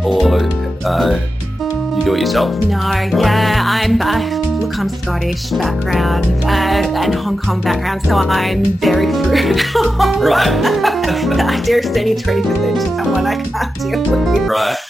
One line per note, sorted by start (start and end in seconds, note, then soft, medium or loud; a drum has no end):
0.00 0.20 F2 medium
0.00 0.78 D#5 medium
0.00 snare soft
0.10 snare soft
0.20 0.50 D#2 loud
0.20 0.67 G3 medium
0.20 0.67 C4 medium
0.20 0.67 F4 medium
0.20 0.68 A4 medium
0.20 hi-hat pedal medium
0.20 ride medium
0.39 ride soft
0.51 0.80 C#2 medium
0.51 ride medium
0.80 1.10 C2 medium
0.80 hi-hat pedal medium
0.99 1.10 F3 medium
0.99 1.11 A#3 medium
0.99 1.11 D#4 medium
0.99 1.11 G4 medium
0.99 snare medium
1.10 1.40 A#1 medium
1.10 kick medium
1.10 crash medium
1.40 1.59 G#1 medium
1.40 hi-hat pedal medium
1.40 ride medium
1.60 1.88 D#4 medium
1.60 muted upright bass stroke soft
1.70 2.01 C2 medium
1.70 ride medium
1.91 2.30 D#4 medium
2.01 2.31 F2 medium
2.01 hi-hat pedal soft
2.01 ride medium
2.20 2.60 F3 medium
2.20 2.60 A#3 medium
2.20 2.60 D#4 medium
2.20 2.61 G#4 medium
2.20 2.61 C5 medium
2.20 ride soft
2.31 2.62 C#2 medium
2.31 ride medium
2.62 2.92 F2 medium
2.62 hi-hat pedal medium
2.62 ride medium
2.81 ride soft
2.93 3.22 G2 medium
2.93 ride medium
3.12 3.51 F3 medium
3.12 3.51 A#3 medium
3.12 3.51 D#4 medium
3.12 3.51 G#4 medium
3.12 3.52 C5 medium
3.12 ride soft
3.23 3.52 G#2 medium
3.23 hi-hat pedal medium
3.23 ride medium
3.34 snare soft
3.44 snare soft
3.54 3.83 A#2 medium
3.54 ride medium
3.83 3.95 G2 medium
3.83 hi-hat pedal medium
3.83 ride medium
3.94 4.02 F2 medium
4.02 4.12 C#2 medium
4.02 4.30 D#4 medium
4.02 ride soft
4.13 4.42 F2 medium
4.13 ride medium
4.30 4.70 D#4 medium
4.43 4.72 D#2 medium
4.43 hi-hat pedal medium
4.43 ride medium
4.61 ride soft
4.73 5.02 C#2 medium
4.73 ride medium
4.92 snare soft
5.03 5.32 C2 loud
5.03 hi-hat pedal medium
5.03 ride medium
5.21 ride soft
5.32 5.62 A#1 medium
5.32 ride medium
5.44 snare soft
5.51 5.91 F3 medium
5.51 5.91 A#3 medium
5.51 5.91 D#4 medium
5.51 5.92 G#4 medium
5.51 5.92 C5 medium
5.51 snare soft
5.62 5.92 C2 medium
5.62 hi-hat pedal medium
5.62 ride medium
5.81 ride soft
5.92 6.22 C#2 medium
5.92 6.38 D#3 medium
5.92 6.38 G#3 medium
5.92 6.38 C#4 medium
5.92 6.39 F#4 medium
5.92 6.39 B4 medium
5.92 ride medium
6.23 6.52 B1 medium
6.23 hi-hat pedal medium
6.23 ride medium
6.42 6.70 D#4 medium
6.42 ride medium
6.52 6.82 D#2 medium
6.52 snare soft
6.70 7.10 D#4 medium
6.70 kick medium
6.83 7.12 C#2 medium
6.83 hi-hat pedal soft
6.83 ride medium
7.02 7.13 F#3 medium
7.02 7.13 B3 medium
7.02 7.13 E4 medium
7.02 7.14 A#4 medium
7.02 7.14 D#5 medium
7.02 ride soft
7.13 7.31 E2 medium
7.13 ride medium
7.32 muted upright bass stroke soft
7.43 7.72 G#2 medium
7.43 hi-hat pedal medium
7.43 ride medium
7.62 7.74 F#3 medium
7.62 7.74 B3 medium
7.62 7.74 E4 medium
7.62 7.74 A#4 medium
7.62 7.75 D#5 medium
7.62 ride soft
7.72 8.02 C#2 medium
7.72 ride medium
8.03 8.33 E2 medium
8.03 8.49 D#3 medium
8.03 8.50 G#3 medium
8.03 8.50 C#4 medium
8.03 8.50 F#4 medium
8.03 8.50 B4 medium
8.03 hi-hat pedal medium
8.03 ride medium
8.23 ride medium
8.33 8.63 G#2 medium
8.33 ride medium
8.53 kick soft
8.63 8.81 F#2 medium
8.63 hi-hat pedal soft
8.63 ride medium
8.82 9.23 E3 medium
8.82 9.23 A#3 medium
8.82 9.10 D#4 medium
8.82 9.23 D#4 medium
8.82 9.23 G#4 medium
8.82 9.24 C#5 medium
8.82 muted upright bass stroke soft
8.82 ride medium
8.93 9.23 E2 medium
8.93 ride medium
9.12 9.52 C#4 medium
9.12 snare medium
9.24 9.53 D#2 medium
9.24 hi-hat pedal medium
9.24 ride medium
9.42 9.53 C#3 medium
9.42 9.53 F#3 medium
9.42 9.54 B3 medium
9.42 9.54 E4 medium
9.42 9.54 A#4 medium
9.42 ride medium
9.54 9.84 C#2 medium
9.54 ride medium
9.83 10.14 A#1 medium
9.83 hi-hat pedal soft
9.83 ride medium
10.02 10.18 G4 medium
10.02 ride medium
10.13 10.45 B1 medium
10.13 10.33 G#4 loud
10.13 ride medium
10.33 10.48 B3 medium
10.44 10.62 G#1 loud
10.44 10.75 D#3 medium
10.44 10.75 G#3 medium
10.44 10.76 C#4 medium
10.44 10.64 D#4 loud
10.44 10.76 F#4 medium
10.44 10.76 B4 medium
10.44 hi-hat pedal medium
10.44 ride medium
10.62 10.79 G#4 loud
10.62 snare medium
10.62 ride soft
10.74 11.03 D#2 medium
10.74 10.93 G4 medium
10.74 ride medium
10.94 11.09 F4 medium
11.04 11.34 C#2 medium
11.04 11.25 D#4 medium
11.04 hi-hat pedal soft
11.04 ride medium
11.22 11.62 F3 medium
11.22 11.63 A#3 medium
11.22 11.63 D#4 medium
11.22 11.63 G#4 medium
11.22 11.63 C5 medium
11.26 11.53 C#4 medium
11.34 11.64 D#2 medium
11.34 ride medium
11.64 11.94 F2 medium
11.64 hi-hat pedal soft
11.64 ride medium
11.83 11.94 G3 medium
11.83 11.94 C4 medium
11.83 11.95 F4 medium
11.83 11.95 A#4 medium
11.83 11.95 C#5 medium
11.83 ride soft
11.94 12.24 A#2 medium
11.94 ride medium
12.05 snare soft
12.15 snare soft
12.25 12.55 G2 medium
12.25 12.46 A#4 medium
12.25 hi-hat pedal medium
12.25 ride medium
12.44 12.84 F3 medium
12.44 12.84 A#3 medium
12.44 12.84 D#4 medium
12.44 12.59 G4 medium
12.44 12.85 G#4 medium
12.44 12.85 C5 medium
12.44 snare soft
12.44 ride soft
12.55 12.85 G#2 medium
12.55 12.75 G#4 loud
12.55 ride medium
12.74 12.89 G4 medium
12.74 snare medium
12.85 13.15 F2 medium
12.85 13.05 F4 medium
12.85 hi-hat pedal soft
12.85 ride medium
13.04 13.15 F3 medium
13.04 13.15 A#3 medium
13.04 13.44 C#4 medium
13.04 13.15 D#4 medium
13.04 13.15 G#4 medium
13.04 13.16 C5 medium
13.04 ride soft
13.15 13.45 D#2 medium
13.15 ride medium
13.44 13.75 C#2 medium
13.44 hi-hat pedal medium
13.44 ride medium
13.75 14.05 C2 medium
13.75 ride medium
13.79 13.94 C#4 medium
13.94 14.08 D4 medium
14.05 14.35 A#1 medium
14.05 14.49 F3 medium
14.05 14.49 A#3 medium
14.05 14.25 D#4 medium
14.05 14.49 D#4 medium
14.05 14.49 G#4 medium
14.05 14.49 C5 medium
14.05 hi-hat pedal medium
14.05 ride medium
14.24 14.39 F4 loud
14.24 kick medium
14.35 14.49 G#1 medium
14.35 14.49 G4 loud
14.35 ride medium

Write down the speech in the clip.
or uh, you do it yourself? No, yeah, I'm. I, look, I'm Scottish background uh, and Hong Kong background, so I'm very frugal. Right. the idea of sending twenty percent to someone I can't deal with. Right.